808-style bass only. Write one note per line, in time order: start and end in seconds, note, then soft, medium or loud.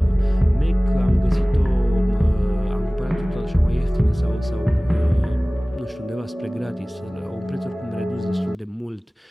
0.00 0.39 F#1 loud
0.41 1.06 F#1 loud
1.08 1.51 F#1 loud
1.53 2.18 F#1 loud
2.20 3.51 E1 loud
3.55 3.98 E1 loud
4.00 4.64 B1 loud
4.67 4.91 B1 loud
4.89 5.10 D2 loud
5.12 5.76 B1 loud